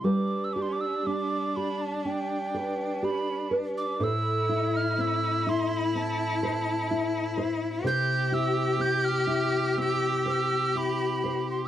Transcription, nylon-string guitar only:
X:1
M:4/4
L:1/8
Q:1/4=62
K:Gmix
V:1 name="Nylon-string guitar"
[G,B] G D G D B G B | [A,,c] E C E C c E c | [C,c] E C E C c E c |]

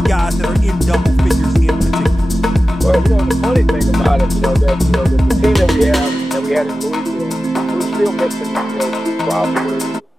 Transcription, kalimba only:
X:1
M:4/4
L:1/16
Q:"Swing 16ths" 1/4=120
K:Am
V:1 name="Kalimba"
F, z2 F, z F, z2 C C, F, A, E F, z F, | F, z2 F, z F, z2 C C, F, A, E F, z F, | z3 F, z F, z2 C C, E, C E C z C | A, z2 A, z A, z2 E E, A, C G A, z A, |
A, z2 A, z A, z2 E E, A, C G A, z A, |]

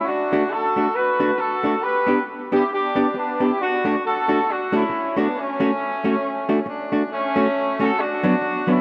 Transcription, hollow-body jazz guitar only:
X:1
M:4/4
L:1/8
Q:"Swing" 1/4=136
K:D
V:1 name="Hollow-body jazz guitar"
z [A,DF] z [A,DF] z [A,DF] z [A,DF] | z [B,DG] z [B,DG] z [B,DG] z [B,DG] | z [A,DF] z [A,DF] z [A,DF] z [A,DF] | z [A,CF] z [A,CF] z [A,DF] z [A,DF] |
z [A,CF] z [A,CF] z [F,B,D] z [F,B,D] |]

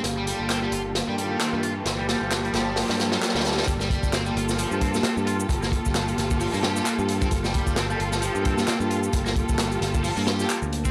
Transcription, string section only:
X:1
M:4/4
L:1/16
Q:"Swing 16ths" 1/4=132
K:Gm
V:1 name="String section"
z2 [B,FGA]6 z2 [B,FGA]6 | z2 [B,FGA]2 z2 [B,FGA]2 [B,FGA]2 [B,FGA]2 [B,FGA]2 [B,FGA]2 | z2 [B,FGA]12- [B,FGA]2- | [B,FGA]2 [B,FGA]12- [B,FGA]2- |
[B,FGA]2 [B,FGA]12- [B,FGA]2- | [B,FGA]2 [B,FGA]8- [B,FGA] [B,FGA] z4 |]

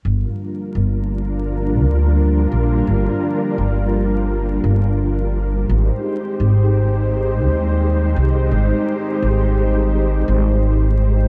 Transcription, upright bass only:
X:1
M:4/4
L:1/8
Q:"Swing 16ths" 1/4=85
K:Gphr
V:1 name="Upright bass" clef=bass
G,,, z G,,,3 D,,2 B,,, | G,,, z G,,,3 G,,,3 | A,,, z A,,,3 E,,2 C,, | A,,, z A,,,3 A,,,3 |]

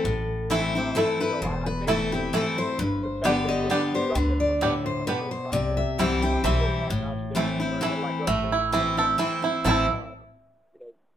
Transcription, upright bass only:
X:1
M:3/4
L:1/8
Q:"Swing" 1/4=131
K:Am
V:1 name="Upright bass" clef=bass
A,,,6 | E,,,6 | G,,,6 | D,,6 |
C,,2 C,,2 B,,,2 | A,,,6 | A,,,6 | A,,, z4 z |]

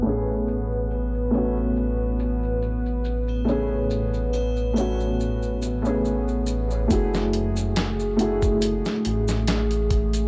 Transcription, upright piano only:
X:1
M:4/4
L:1/16
Q:"Swing 16ths" 1/4=70
K:F#m
V:1 name="Upright piano"
[A,B,CG]6 [A,B,CF]8- [A,B,CF]2 | [A,B,CG]6 [A,B,CF]4- [A,B,CF] [A,B,CG]4- [A,B,CG] | [A,EFG]6 [A,EFG]8- [A,EFG]2 |]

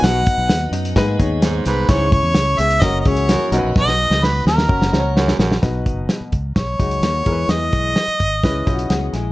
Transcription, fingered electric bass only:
X:1
M:4/4
L:1/16
Q:1/4=129
K:B
V:1 name="Fingered electric bass" clef=bass
B,,,2 z B,,, D,,2 F,,2 G,,2 D,,4 =C,,2 | C,,3 E,, C,,2 C,,2 F,,,2 C,,3 z B,,, A,,, | B,,,3 C,,3 D,,2 F,,,2 C,,4 A,,,2 | B,,,2 F,,,2 z2 C,,2 B,,,2 C,,2 D,,2 E,,2 |
E,,2 B,,,2 z2 G,,,2 C,,2 B,,,2 C,,2 A,,,2 |]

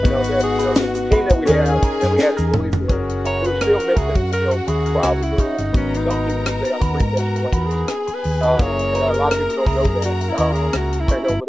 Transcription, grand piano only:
X:1
M:4/4
L:1/8
Q:"Swing 16ths" 1/4=84
K:F#mix
V:1 name="Grand piano"
[B,DFB]4 [CDGA]4 | [CFGA]8 | [B,DFB]8 | [A,CEG]8 |]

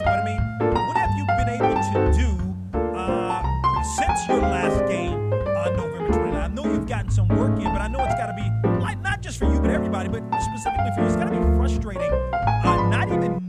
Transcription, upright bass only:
X:1
M:4/4
L:1/8
Q:"Swing" 1/4=179
K:Bb
V:1 name="Upright bass" clef=bass
G,,2 A,,2 B,,2 G,,2 | A,,2 G,,2 D,,2 ^F,,2 | D,,2 B,,,2 C,,2 D,,2 | F,,2 E,,2 B,,2 _A,,2 |
G,,2 F,,2 (3E,, D,, B,,, D,,2 | (3=B,,, A,,, ^F,,, ^G,,,2 (3A,,, F,,, ^D,,, B,,,2 | B,,,2 A,,,2 G,,,2 B,,,2 | D,,2 ^F,,2 B,,2 A,, z |
G,,2 E,,2 D,,2 B,,,2 | =B,,,2 A,,,2 _A,,,2 F,,,2 |]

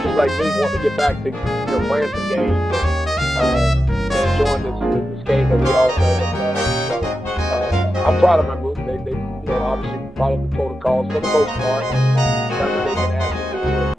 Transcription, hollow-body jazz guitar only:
X:1
M:4/4
L:1/8
Q:"Swing" 1/4=172
K:Bbdor
V:1 name="Hollow-body jazz guitar"
[F,,E,A,C] z [F,,E,A,C] z [F,,E,A,C] z [F,,E,A,C] z | [B,,F,A,=D] z [B,,F,A,D] z [B,,F,A,D] z [B,,F,A,D] z | [E,B,DG] z [E,B,DG] z [C,=E,B,D] z [C,E,B,D] z | [F,CEA] z [F,CEA] z [B,,A,C=D] z [B,,A,CD] z |
[K:Ablyd] [E,B,_DG] z [E,B,DG] z [E,B,DG] z [E,B,DG] z | [A,,_G,CE] z [A,,G,CE] z [A,,G,CE] z [A,,G,CE] z | [E,B,_DG] z [E,B,DG] z [E,B,DG] z [E,B,DG] z | [B,,A,_DF] z [B,,A,DF] z [E,B,DG] z [E,B,DG] z |
[A,,_G,CE] z [A,,G,CE] z [A,,G,CE] z [A,,G,CE] z | [A,,_G,CE] z [A,,G,CE] z [A,,G,CE] z [A,,G,CE] z |]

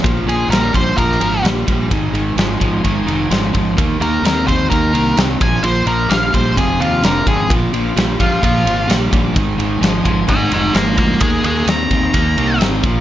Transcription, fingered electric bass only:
X:1
M:4/4
L:1/8
Q:1/4=129
K:Bbmix
V:1 name="Fingered electric bass" clef=bass
B,,, B,,, B,,, B,,, B,,, A,,, B,,, B,,, | A,,, A,,, A,,, A,,, A,,, F,,, A,,, A,,, | E,, E,, E,, E,, E,, C,, C,, B,,, | B,,, B,,, B,,, B,,, F,,, E,, F,,, A,,, |
B,,, B,,, B,,, B,,, B,,, A,,, B,,, B,,, | A,,, A,,, A,,, A,,, A,,, F,,, A,,, D,, | E,, E,, E,, E,, E,, C,, A,,, B,,, |]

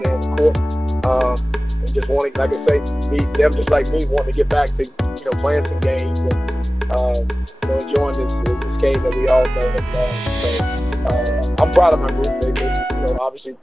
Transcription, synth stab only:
X:1
M:4/4
L:1/16
Q:1/4=91
K:A
V:1 name="Synth stab"
[A,DFA]3 [A,DFA]3 [A,DFA]2 z6 [A,DFA]2 | [B,DFB]3 [B,DFB]3 [B,DFB]2 z6 [B,DFB] z | [B,EGB]3 [B,EGB]3 [B,EGB]2 z6 [B,EGB]2 | [CEAc]3 [CEAc]3 [CEAc]2 z6 [A,CEc]2 |
[K:Bm] [B,DFB]3 [B,DFB]3 [B,DFB]2 [B,CEF]6 [B,CEF]2 |]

